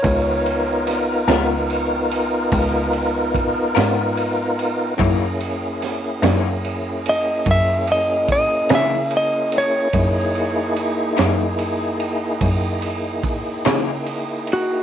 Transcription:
<<
  \new Staff \with { instrumentName = "Electric slide guitar" } { \time 12/8 \key ges \major \tempo 4. = 49 des''2~ des''8 r2. r8 | r2 r8 ees''8 fes''8 ees''8 ees''8 fes''8 ees''8 des''8~ | des''2~ des''8 r2. ges'8 | }
  \new Staff \with { instrumentName = "Tonewheel organ" } { \time 12/8 \key ges \major <ces' ees' f' bes'>1. | <bes des' fes' aes'>1. | <bes ees' fes' aes'>1. | }
  \new Staff \with { instrumentName = "Clean electric guitar" } { \time 12/8 \key ges \major r4. <des ces' f' bes'>8 r2 r8 <des ces' f' bes'>8 r4 | <ges, fes bes ees'>8 r4 <ges, fes bes ees'>8 r2 r8 <ges, fes bes ees'>8 r4 | r4. <ges, fes bes ees'>8 r2 r8 <ges, fes bes ees'>8 r4 | }
  \new Staff \with { instrumentName = "Cello" } { \clef bass \time 12/8 \key ges \major des,4. des,4. des,4. aes,4. | ges,4. ges,4. ges,4. des4. | ges,4. ges,4. ges,4. des4. | }
  \new DrumStaff \with { instrumentName = "Drums" } \drummode { \time 12/8 <bd cymr>8 cymr8 <cymr sn>8 <cymr sn>8 cymr8 cymr8 <bd cymr>8 cymr8 <bd cymr>8 <cymr sn>8 cymr8 cymr8 | <bd cymr>8 cymr8 <cymr sn>8 <cymr sn>8 cymr8 cymr8 <bd cymr>8 cymr8 <bd cymr>8 <cymr sn>8 cymr8 cymr8 | <bd cymr>8 cymr8 cymr8 <cymr sn>8 cymr8 cymr8 <bd cymr>8 cymr8 <bd cymr>8 <cymr sn>8 cymr8 cymr8 | }
>>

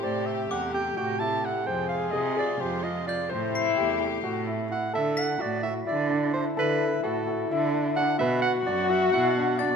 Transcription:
<<
  \new Staff \with { instrumentName = "Glockenspiel" } { \time 7/8 \key d \mixolydian \tempo 4 = 129 r4 d'''4.~ d'''16 r8. | r2. g'''8~ | g'''8 c''''4.~ c''''16 r4 r16 | r8 b'''4.~ b'''16 r4 r16 |
r2. r8 | r2. a'''8 | }
  \new Staff \with { instrumentName = "Soprano saxophone" } { \time 7/8 \key d \mixolydian d''8 e''8 fis''8 g''8 g''8 a''8 fis''8 | g''8 f''8 dis''8 d''8 c''8 dis''8 d''8 | c''4. r4. fis''8 | e''8 fis''8 d''8 e''8 d''4 c''8 |
b'4 a'4. r8 fis''8 | e''8 fis''8 d''8 e''8 fis''4 d''8 | }
  \new Staff \with { instrumentName = "French horn" } { \time 7/8 \key d \mixolydian g'2.~ g'8 | aes'2. r8 | e'2. r8 | e'2.~ e'8~ |
e'2.~ e'8 | fis'2.~ fis'8 | }
  \new Staff \with { instrumentName = "Grand piano" } { \time 7/8 \key d \mixolydian c''4 g'8 g'8 fis'8 e'8 e'8 | c''4 aes'8 aes'8 g'8 f'8 f'8 | c''4 g'8 g'8 fis'8 e'8 e'8 | a'4 fis'8 fis'8 e'8 d'8 d'8 |
a'4 fis'8 fis'8 e'8 d'8 d'8 | b'4 fis'8 fis'8 e'8 d'8 d'8 | }
  \new Staff \with { instrumentName = "String section" } { \time 7/8 \key d \mixolydian << { <a g'>2.~ <a g'>8 | <aes f'>2.~ <aes f'>8 | <a g'>2.~ <a g'>8 | r2. r8 |
r2. r8 | r2. r8 | } \\ { c2.~ c8~ | c2.~ c8~ | c2.~ c8 | r2. r8 |
r2. r8 | r2. r8 | } >> }
  \new Staff \with { instrumentName = "Cello" } { \clef bass \time 7/8 \key d \mixolydian a,4 e,4 a,4. | f,4 c4 f,4. | a,4 e,4 a,4. | d4 a,4 d4. |
d4 a,4 d4. | b,4 fis,4 b,4. | }
>>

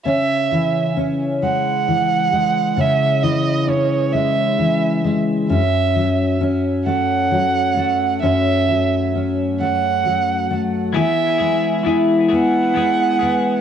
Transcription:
<<
  \new Staff \with { instrumentName = "Violin" } { \time 6/8 \key cis \minor \tempo 4. = 44 e''4 r8 fis''4. | e''8 dis''8 cis''8 e''4 r8 | e''4 r8 fis''4. | e''4 r8 fis''4 r8 |
e''4 r8 fis''4. | }
  \new Staff \with { instrumentName = "Clean electric guitar" } { \time 6/8 \key cis \minor r2. | r2. | r2. | r2. |
<e b e' gis'>8 <b e' gis'>8 <e b e' gis'>8 <e b e' gis'>8 <e b e' gis'>8 <b e' gis'>8 | }
  \new Staff \with { instrumentName = "Steel-string acoustic guitar" } { \clef bass \time 6/8 \key cis \minor <cis cis'>8 e8 cis'8 gis8 e8 gis8 | <cis cis'>8 e8 cis'8 gis8 e8 gis8 | <fis, cis'>8 fis8 cis'8 a8 fis8 a8 | <fis, cis'>8 fis8 cis'8 a8 fis8 a8 |
<e e'>8 gis8 e'8 b8 gis8 b8 | }
>>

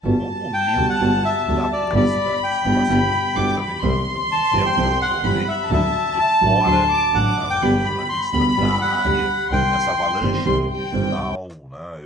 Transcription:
<<
  \new Staff \with { instrumentName = "Violin section" } { \time 4/4 \key g \major \tempo 4 = 127 a''1 | b''2 b''4 d'''8 b''8 | c'''2. b''4 | a''2 c'''8 d'''8 d'''4 |
b''1 | c'''2 c'''8 g''4. | }
  \new Staff \with { instrumentName = "Bandoneon" } { \time 4/4 \key g \major r4 g''8. fis''8. e''4 d''8 | d''4 g''2~ g''8 r8 | r4 a''8. g''8. fis''4 e''8 | e''4 a''2 fis''8. g''16~ |
g''8 b''8 c'''8 b''4 fis''4. | g''4. r2 r8 | }
  \new Staff \with { instrumentName = "Nylon-string guitar" } { \clef bass \time 4/4 \key g \major <g b fis'>8 r4 <g b fis'>8 <g b fis'>8 r8 <g b fis'>8 r8 | <b, d g b e'>8 r4 <b, d g b e'>8 <b, d g b e'>8 r8 <b, d g b e'>8 r8 | <c e g c' e'>8 r4 <c e g c' e'>8 <c e g c' e'>8 r8 <c e g c' e'>8 r8 | <d fis a e' fis'>8 r4 <d fis a e' fis'>8 <d fis a e' fis'>8 r8 <d fis a e' fis'>8 r8 |
<b, d g b g'>8 r4 <b, d g b g'>8 <b, d g b g'>8 r8 <b, d g b g'>8 r8 | <c ees g c' g'>8 r4 <c ees g c' g'>8 <c ees g c' g'>8 r8 <c ees g c' g'>8 r8 | }
  \new Staff \with { instrumentName = "Double bass" } { \clef bass \time 4/4 \key g \major g,,8 r4 d,8 g,,8 r8 d,8 r8 | g,,8 r4 g,,8 g,,8 r8 g,,8 r8 | c,8 r4 g,,8 c,8 r8 g,,8 r8 | d,8 r4 a,,8 d,8 r8 a,,8 f,,8 |
g,,8 r4 d,8 g,,8 r8 d,8 r8 | c,8 r4 g,,8 c,8 r8 g,,8 c,8 | }
>>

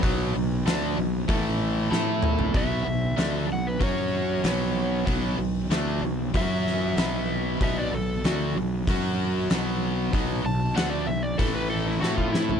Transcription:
<<
  \new Staff \with { instrumentName = "Electric slide guitar" } { \time 4/4 \key b \minor \tempo 4 = 95 r1 | e''4. fis''16 b'16 cis''2 | r2 e''2 | e''16 d''16 a'8 fis'8 r2 r8 |
r8 a''8 fis''16 d''16 e''16 d''16 a'16 b'16 a'16 e'16 fis'16 eis'16 e'8 | }
  \new Staff \with { instrumentName = "Overdriven electric guitar" } { \clef bass \time 4/4 \key b \minor <b, fis b>8 <b, fis>8 <d a d'>8 <b, fis>8 <a, e a>4 <a e' a'>4 | <b, fis b>8 <b, fis>8 <d a d'>8 <b, fis>8 <fis cis' fis'>4 <b, fis b>4 | <b, fis b>8 <b, fis>8 <d a d'>8 <b, fis>8 <fis cis' fis'>4 <b, fis b>4 | <b, fis b>8 <b, fis>8 <d a d'>8 <b, fis>8 <fis cis' fis'>4 <b, fis b>4 |
<b, fis b>8 <b, fis>8 <d a d'>8 <b, fis>8 <a, e a>4 <a e' a'>4 | }
  \new Staff \with { instrumentName = "Fingered electric bass" } { \clef bass \time 4/4 \key b \minor b,,8 b,,8 d,8 b,,8 a,,4 a,4 | b,,8 b,,8 d,8 b,,8 fis,4 b,,4 | b,,8 b,,8 d,8 b,,8 fis,4 b,,4 | b,,8 b,,8 d,8 b,,8 fis,4 b,,4 |
b,,8 b,,8 d,8 b,,8 a,,4 a,4 | }
  \new DrumStaff \with { instrumentName = "Drums" } \drummode { \time 4/4 <hho bd>4 <hho sn>4 <hho bd>4 sn8 toml16 tomfh16 | <hho bd>4 <hho sn>4 <hho bd>4 <hho sn>4 | <hho bd>4 <hho sn>4 <hho bd>8 sn8 <hho sn>4 | <hho bd>4 <hho sn>4 <hho bd>4 <hho sn>4 |
<hho bd>4 <hho sn>4 <hho bd>4 sn16 bd16 sn16 tomfh16 | }
>>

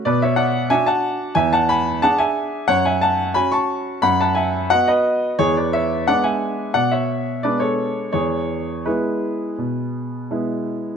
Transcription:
<<
  \new Staff \with { instrumentName = "Grand piano" } { \time 4/4 \key e \mixolydian \tempo 4 = 88 <b' d''>16 <cis'' e''>16 <d'' fis''>8 <e'' gis''>16 <fis'' a''>8. <e'' gis''>16 <fis'' a''>16 <gis'' b''>8 <fis'' a''>16 <e'' gis''>8. | <cis'' fis''>16 <e'' gis''>16 <fis'' a''>8 <gis'' b''>16 <a'' cis'''>8. <fis'' b''>16 <fis'' a''>16 <e'' gis''>8 <dis'' fis''>16 <b' dis''>8. | <gis' cis''>16 <b' d''>16 <cis'' e''>8 <d'' fis''>16 <e'' gis''>8. <d'' fis''>16 <cis'' e''>8. <b' d''>16 <a' cis''>8. | <gis' cis''>4 <gis' b'>2~ <gis' b'>8 r8 | }
  \new Staff \with { instrumentName = "Grand piano" } { \time 4/4 \key e \mixolydian b,4 <d' fis'>4 e,4 <d' gis'>4 | fis,4 <cis' fis'>4 fis,4 <b fis'>4 | e,4 <gis b d'>4 b,4 <gis b d'>4 | e,4 <gis b e'>4 b,4 <gis b e'>4 | }
>>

